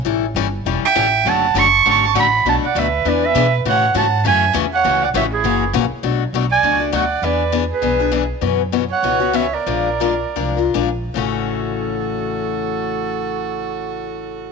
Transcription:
X:1
M:4/4
L:1/8
Q:"Swing" 1/4=200
K:A
V:1 name="Clarinet"
z4 z =g3 | a2 c'2 c' c' b2 | a f e2 d e2 z | f2 a2 g2 z f- |
f f e G3 z2 | z3 g2 z f2 | d2 z B4 z | z3 f3 e d- |
d6 z2 | A8- | A8 |]
V:2 name="Violin"
z4 z e3 | f2 a2 a a f2 | f d B2 B B2 z | c2 f2 e2 z c- |
c d c E3 z2 | z3 d2 z d2 | B2 z G4 z | z3 c3 c _B- |
_B6 z2 | F8- | F8 |]
V:3 name="Steel-string acoustic guitar"
[E,=G,CEA] z [E,G,CEA] z [E,G,CEA] z [E,G,CEA] z | [D,F,A,CF] z [D,F,A,CF] z [D,F,A,CF] z [D,F,A,CF] z | [B,,F,A,DF] z [B,,F,A,DF] z [E,B,DG] z [E,B,DG] z | [C,E,A,CF] z [C,E,A,CF] z [C,E,A,CF] z [C,E,A,CF] z |
[C,E,A,CF] z [C,E,A,CF] z [C,E,^A,CF] z [C,E,A,CF] z | [B,,F,A,DF] z [B,,F,A,DF] z [B,,F,A,DF] [A,DF] [B,,F,A,DF] z | [E,B,DG] z [E,B,DG] z [E,B,DG] [B,DG] [E,B,DG] z | [B,,E,B,CF] z [B,,E,B,CF] z [B,,E,B,CF] [B,CF] [B,,E,B,CF] z |
[=F,_A,D=F_B] z [F,A,DFB] z [F,A,DFB] [DFB] [F,A,DFB] z | [A,,C,E,A,CF]8- | [A,,C,E,A,CF]8 |]
V:4 name="Upright bass" clef=bass
A,,,2 =G,,,2 E,,, z A,,,2 | F,,,2 F,,,2 G,,,2 A,,,2 | B,,, z D,,2 E,,2 B,,2 | A,,2 G,,2 F,,2 E,,2 |
C,,2 A,,,2 F,,,2 ^A,,, z | B,,,2 B,,,2 C,,2 D,,2 | E,,4 B,,,4 | F,,4 C,,4 |
_B,,,4 =C,,2 B,,,2 | A,,,8- | A,,,8 |]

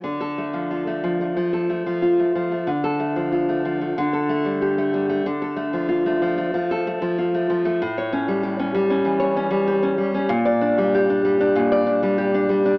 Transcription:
X:1
M:4/4
L:1/16
Q:1/4=94
K:Dm
V:1 name="Nylon-string guitar"
D, A A, F, F A, F, A, F, A A, F, F A, F, A, | D, A A, F, F A, F, A, D, A A, G, G A, G, A, | D, A A, F, F A, F, A, F, A A, F, F A, F, A, | A,, ^c ^C G, G C G, C E, c C G, G C G, C |
[K:Gm] B,, d D G, G D G, D B,, d D G, G D G, D |]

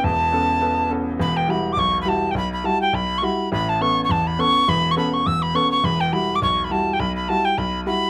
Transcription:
X:1
M:4/4
L:1/16
Q:"Swing" 1/4=207
K:Edor
V:1 name="Tin whistle"
a12 z4 | b2 g2 b3 d' c'3 b a3 g | b2 b2 a2 g2 b3 c' b4 | b2 a2 c'3 c' a2 b2 c'4 |
b3 c' b2 c'2 e'2 b2 c'2 c'2 | b2 g2 b3 d' c'3 b a3 g | b2 b2 a2 g2 b3 z b4 |]
V:2 name="Grand piano"
[E,,,E,,]4 [B,CA]4 [B,CA]4 [B,CA]4 | [E,,,E,,]4 [G,EF]4 B,,,4 [G,EF]4 | B,,,4 [G,EF]4 B,,,4 [G,EF]4 | [A,,,A,,]4 [B,CA]4 E,,4 [B,CA]4 |
[E,,,E,,]4 [B,CA]4 E,,4 [B,CA]4 | [E,,,E,,]4 [G,EF]4 B,,,4 [G,EF]4 | B,,,4 [G,EF]4 B,,,4 [G,EF]4 |]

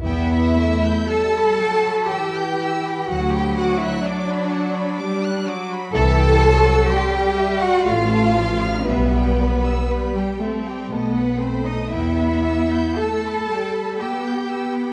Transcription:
X:1
M:3/4
L:1/16
Q:1/4=60
K:Em
V:1 name="Violin section"
g b e' g' e' b g b e' g' e' b | f b d' f' d' b f b d' f' d' b | e g c' e' c' g e g =f a c' =f' | e g b e' b g e g ^d f b ^d' |
g b e' g' e' b g b e' g' e' b |]
V:2 name="Violin section"
e4 a4 g4 | f g f e d6 z2 | a4 g3 f =f4 | B4- B G A G A B c ^d |
e4 a4 g4 |]
V:3 name="Cello section"
E4 A4 G4 | F G F E D6 z2 | A4 G3 F =F4 | B,4- B, G, A, G, A, B, C ^D |
E4 A4 G4 |]
V:4 name="Viola section" clef=bass
B,2 A,2 G,2 F,2 E,4 | F,8 G,2 F,2 | E,2 F,2 G,4 A,2 =F,2 | G,4 G,2 C2 B,2 A,2 |
B,4 A,2 G,2 B,2 B,2 |]
V:5 name="Double bass section" clef=bass
E,,4 z8 | D,,4 z8 | C,,4 z4 A,,,4 | B,,,4 z4 B,,,4 |
E,,4 z8 |]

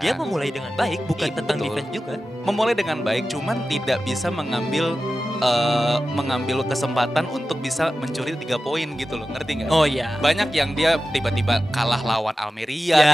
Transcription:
X:1
M:6/8
L:1/16
Q:3/8=109
K:C
V:1 name="Violin section"
z2 g f e2 a3 g e2 | f8- f2 z2 | z2 a g f2 b3 a f2 | g8- g2 z2 |
[K:G] a4 b2 c'4 e'2 | d'4 c'2 b3 a g2 | z2 f e d2 g3 f e2 | d6 f2 b2 a2 |
g4 f2 e4 d2 | d4 e2 f2 b2 a2 | g4 f2 e4 g2 |]
V:2 name="Violin section"
c12- | c6 A2 F2 A2 | B6 d6 | e2 d2 c8 |
[K:G] e6 _e6 | d6 e6 | d6 c6 | B8- B z3 |
z2 [Gd]2 [Gd]2 z2 [Gd]2 [Gd]2 | z2 [Fd]2 [Fd]2 z2 [Fd]2 [Fd]2 | z2 [Gd]2 [Gd]2 z2 A2 A2 |]
V:3 name="Viola section"
z2 [G,G]2 [G,G]2 z2 [G,G]2 [G,G]2 | z2 [A,F]2 [A,F]2 z2 [A,F]2 [A,F]2 | z2 [G,F]2 [G,F]2 z2 [G,F]2 [G,F]2 | z2 [G,E]2 [G,E]2 z2 [G,E]2 [G,E]2 |
[K:G] [A,E]2 [G,G]2 [A,E]2 [G,G]2 [A,A]2 [G,G]2 | [DF]2 [CE]2 [DF]2 [DG]2 [B,B]2 [DG]2 | [DG]2 [B,B]2 [DG]2 [CE]2 [A,C]2 [CE]2 | [DG]2 [B,B]2 [DG]2 [F,F]2 [A,A]2 [F,F]2 |
z2 [B,D]2 [B,D]2 z2 [B,D]2 [B,D]2 | z2 [CD]2 [CD]2 z2 [CD]2 [CD]2 | z2 [B,D]2 [B,D]2 z2 [A,E]2 [A,E]2 |]
V:4 name="Cello section" clef=bass
C,6 G,,6 | C,6 C,6 | B,,6 B,,6 | C,6 G,,6 |
[K:G] C,12 | D,6 G,,6 | B,,6 C,6 | D,8- D,2 z2 |
G,,6 D,,6 | G,,6 G,,6 | G,,6 C,6 |]
V:5 name="Double bass section" clef=bass
z12 | z12 | z12 | z12 |
[K:G] z12 | z12 | z12 | z12 |
G,,,6 D,,6 | G,,,6 G,,,6 | G,,,6 C,,6 |]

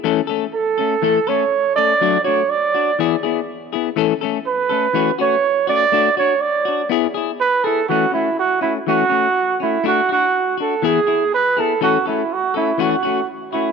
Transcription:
X:1
M:4/4
L:1/8
Q:"Swing 16ths" 1/4=122
K:A
V:1 name="Trumpet"
z2 A3 c2 d- | d c d2 z4 | z2 B3 c2 d- | d c d2 z2 B A |
F E F E F3 E | F F2 A G2 B A | F E F E F2 z E |]
V:2 name="Clean electric guitar"
[E,A,CA] [A,CA] z [A,CA] [E,A,A] [A,CA] z [A,CA] | [F,A,DF] [A,DF] z [DF] [E,B,EG] [B,EG] z [B,EG] | [E,A,CA] [A,CA] z [A,CA] [E,A,CF] [A,CF] z [A,CF] | [A,DF] [DF] z [DF] [B,EG] [EG] z [EG] |
[E,A,C] [A,C] z [A,C] [E,A,C] [A,C] z [A,C] | [A,DF] [DF] z [DF] [E,B,EG] [EG] z [B,EG] | [E,A,CA] [A,CA] z [A,CA] [E,A,CF] [A,CF] z [A,CF] |]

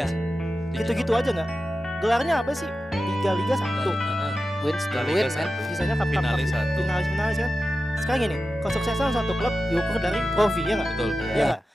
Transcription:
X:1
M:4/4
L:1/16
Q:1/4=83
K:Glyd
V:1 name="Lead electric guitar"
z16 | B4 e4 d3 f3 g2 | a4 a8- a2 z2 | c4 f4 e3 g3 f2 |]
V:2 name="Vibraphone"
A4 c2 e2 e4 B2 c2 | B4 d2 e2 d4 B2 d2 | A4 c2 d2 d4 A2 c2 | A4 c2 e2 e4 B2 c2 |]
V:3 name="Clean electric guitar"
E,2 E,2 A,2 F2 C2 F2 A,2 C2 | G,2 A,2 G2 B2 D2 G2 D2 A,2 | D,2 E,2 D2 A2 A,2 D2 A,2 E,2 | A,2 A,4 c2 E4 E2 A,2 |]
V:4 name="Ambient pad" clef=bass
z16 | z16 | z16 | [C,F,A,E]16 |]
V:5 name="Picked electric bass" clef=bass
E,,16 | G,,16 | D,,16 | A,,,16 |]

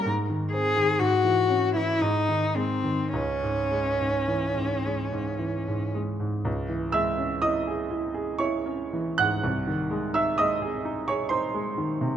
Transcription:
X:1
M:3/4
L:1/16
Q:1/4=61
K:C#m
V:1 name="Cello"
z2 G2 F3 E D2 ^B,2 | C8- C2 z2 | z12 | z12 |]
V:2 name="Grand piano"
z12 | z12 | z2 [ee']2 [dd']4 [cc']3 [ff']- | [ff']3 [ee'] [dd']3 [cc'] [^B^b]4 |]
V:3 name="Grand piano" clef=bass
G,, D, ^B, D, G,, E, C E, G,, D, G, D, | C,, G,, G, G,, E, G,, G, G,, E, G,, G, G,, | C,, E, G, C E G E G E C E, G,, | ^B,,, D, G, D G, G D G D G, D, ^B,, |]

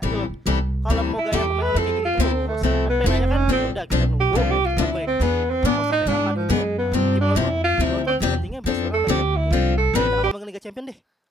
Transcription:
X:1
M:4/4
L:1/8
Q:"Swing" 1/4=139
K:Am
V:1 name="Tenor saxophone"
z4 z E G B | A F C A, A, B, C ^C | C z2 G (3F G F E C | B, C D ^D =D F, ^G, B, |
C D E F E C z2 | z A G E F A B G |]
V:2 name="Steel-string acoustic guitar"
[E,G,CEA] z [E,G,CEA] z [E,G,CEA] z [E,G,CEA] z | [F,CEA] z [F,CEA] z [F,CEA] z [F,CEA] z | [D,F,CDA] z [D,F,CDA] z [D,F,CDA] z [D,F,CDA] z | [E,B,D^G] z [E,B,DG] z [E,B,DG] z [E,B,DG] z |
[C,F,CDG] z [C,F,CDG] z [C,F,CDG] z [C,F,CDG] z | [F,CDA] z [F,CDA] z [F,CDA] z [F,CDA] z |]
V:3 name="Upright bass" clef=bass
A,,, z C,,2 D,, z E,,2 | F,,2 D,,2 C,,2 F,,,2 | A,,, z B,,,2 C,,2 D,,2 | E,,2 A,,2 ^G,,2 ^F,,2 |
G,,2 F,,2 D,,2 E,, z | F,,2 D,,2 C,,2 A,,,2 |]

